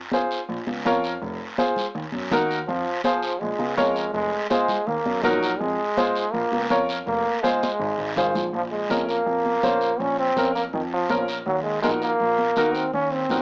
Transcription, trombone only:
2.67 F3
3.04 F3
3.40 G#3
3.77 G#3
4.13 G#3
4.50 G#3
4.87 A#3
5.24 F#3
5.59 G#3
6.32 A#3
7.07 A#3
7.43 G#3
8.17 D#3
8.34 F3
8.55 F3
8.71 G#3
9.08 A#3
10.00 C#4
10.19 C4
10.55 A#3
10.73 D#3
10.93 F3
11.46 F#3
11.63 G#3
11.82 G#3
12.01 A#3
12.74 C4
12.94 C#4
13.13 C4

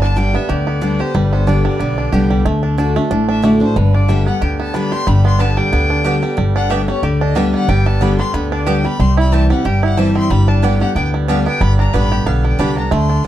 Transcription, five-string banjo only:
Already playing: D3 D4
0.02 D4
0.17 G3
0.35 B3
0.49 G4
0.67 B3
0.82 D4
1.00 G4
1.15 G3
1.33 B3
1.47 D4
1.65 G3
1.80 B3
1.98 D4
2.12 G4
2.30 G3
2.45 A3
2.63 D4
2.78 D4
2.96 A3
3.11 D4
3.29 D4
3.44 A3
3.61 D4
3.76 D3
3.94 D4
4.09 G3
4.26 B3
4.41 G4
4.60 B3
4.74 D4
4.92 G4
5.07 G3
5.25 B3
5.39 D4
5.57 G3
5.73 B3
5.90 D4
6.05 G4
6.23 G3
6.38 G3
6.56 D4
6.71 G4
6.88 G3
7.03 G4
7.21 D4
7.36 G3
7.54 B3
7.69 G3
7.86 B3
8.01 D4
8.20 G3
8.34 B3
8.52 D4
8.67 G4
8.85 G3
9.00 G3
9.17 E4
9.32 G4
9.50 G3
9.65 G4
9.83 E4
9.97 G3
10.16 C4
10.31 G3
10.48 D4
10.63 B3
10.81 G4
10.96 B3
11.14 G3
11.28 D4
11.46 B3
11.61 G3
11.79 D4
11.94 B3
12.12 G4
12.26 B3
12.45 G3
12.59 D4
12.77 B3
12.91 A3
13.09 D4

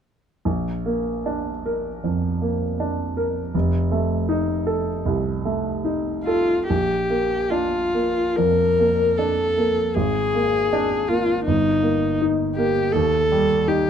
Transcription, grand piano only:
0.45 A#1
0.86 A#3
1.26 D4
1.66 A#4
2.04 F2
2.42 A#3
2.80 D4
3.17 A#4
3.54 F1
3.92 A3
4.29 D#4
4.67 A4
5.06 C2
5.45 A3
5.85 D#4
6.27 A4
6.70 A#1
7.10 A#3
7.51 D4
7.94 A#3
8.38 F2
8.80 A#3
9.19 D4
9.58 A#3
9.96 G#1
10.35 A#3
10.73 D4
11.10 A#3
11.47 G1
11.83 A#3
12.21 D#4
12.58 A#3
12.94 D#2
13.32 G3
13.68 D#4

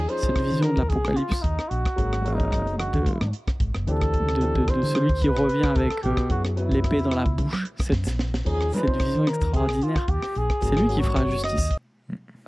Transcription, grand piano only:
0.08 F3 C#4 D#4 G#4
1.96 F#3 A#3 C#4 G#4
2.24 F#3 A#3 C#4 G#4
3.87 E3 C4 D4 G4
4.41 E3 C4 D4 G4
6.29 F#3 B3 E4 G#4
6.56 F#3 B3 E4 B4
8.45 F3 C#4 D#4 G#4
8.72 F3 C#4 D#4 F4
10.61 F#3 A#3 C#4 G#4
10.88 F#3 A#3 C#4 F#4

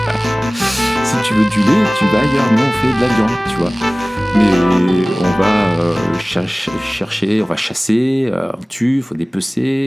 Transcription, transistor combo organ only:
0.24 C4 E4 A4
0.96 C4 E4 G4
1.67 C4 E4 A4
2.38 C4 E4 A4
3.09 B3 D4 G4
3.81 B3 D4 G4
4.53 B3 D4 E4
5.23 B3 D4 G4
5.96 C4 E4 A4
6.67 C4 E4 C5
7.38 C4 E4 A4
8.10 C4 E4 A4

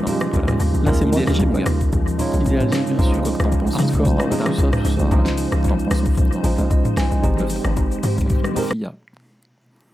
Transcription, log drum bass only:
0.34 D#2
0.60 D#2
0.75 C#2
0.87 D#2
1.28 D#2
1.66 D#2
1.93 D#2
2.34 C2
2.99 C#2
3.40 C#2
3.79 C#3
4.58 C#2
4.85 C#2
4.99 C2
5.11 C#2
5.52 C#2
5.91 C#2
6.18 C#2
6.44 A#1
6.59 C2
6.71 C#2
6.97 C2
7.12 C2
7.24 G#1
7.65 G#1
8.03 G#2

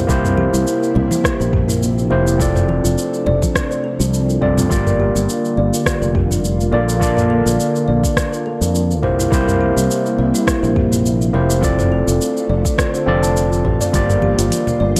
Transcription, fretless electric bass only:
0.09 C2
0.53 C2
0.95 C2
1.40 A#1
2.11 F1
2.85 F1
3.27 F1
4.00 C2
4.42 C2
4.71 G1
5.15 G1
5.57 G1
6.02 F1
6.73 A#1
7.46 A#1
7.88 A#1
8.61 F2
9.03 C2
9.32 C2
9.76 C2
10.18 C2
10.63 A#1
11.34 F1
12.07 F1
12.49 F1
13.07 F1
13.65 A1
13.94 G1
14.38 G1
14.80 G1

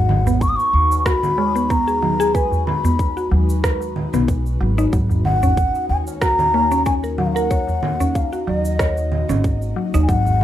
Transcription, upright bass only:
Already playing: G#1
0.73 D#2
3.31 D#2
4.14 B1
4.60 G#1
4.93 G#1
5.89 D#2
8.47 D#2
9.29 G#1
9.94 D#2
10.09 G#1

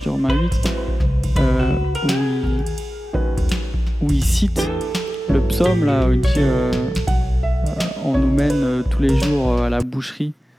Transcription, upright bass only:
0.52 G#1
1.00 C2
1.36 C#2
2.44 D#2
3.38 D#2
4.10 D#2
4.22 E2
5.30 G2
5.65 A1
6.00 B1
6.36 C#2
6.72 A1
6.96 A#1
7.08 B1
8.15 C#2
9.09 C#2

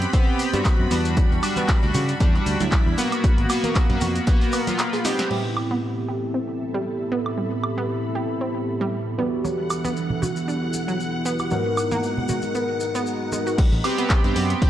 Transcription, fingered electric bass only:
0.54 G2
0.79 F#2
0.91 E2
1.31 E2
1.83 D2
1.94 C#3
2.20 E2
2.46 D2
2.60 D2
2.86 E2
3.38 G#1
3.90 F#2
4.01 F2
13.73 A1
14.24 G2
14.36 F#2
14.62 A1

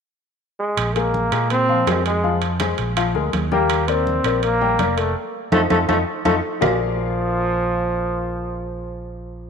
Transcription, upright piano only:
0.96 G#3 G#4 A#4
1.32 G#3 G#4 A#4
1.69 F3 F4 F5
1.87 G#3 G#4 A#4
2.24 F3 F4 F5
2.60 G#3 G#4 C5
2.97 F3 F4 F5
3.15 G#3 G#4 A#4
3.52 G3 G4 G5
3.88 A#3 A#4 D5
4.25 A#3 A#4 D5
4.61 G3 G4 G5
4.79 A#3 A#4 D5
5.52 D#4 F4 A4
5.70 D#4 F4 A4
5.88 D#4 F4 A4
6.25 D#4 F4 A4
6.61 A#3 F4 G#4 A#4 D5 F5

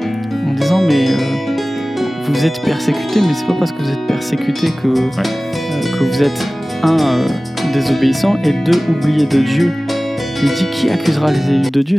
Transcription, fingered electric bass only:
4.66 E1
4.95 E1
5.53 G#1
5.83 B1
6.12 E1
6.41 F#1
6.70 G#1
6.98 E1
7.27 E1
7.86 E1
8.15 B1
8.44 B1
9.02 G#1
9.31 A1
9.60 A1
10.18 C#2
10.48 E2
10.77 G#1
11.06 A1
11.35 B1
11.64 B1

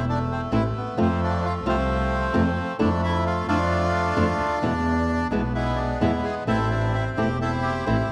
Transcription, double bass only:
Already playing: E1
0.52 A1
0.97 F2
1.65 C2
2.34 F2
2.79 F2
3.48 F2
4.16 F2
4.40 D2
4.63 E2
5.31 B1
6.01 E2
6.46 A1
7.17 E1
7.87 A1

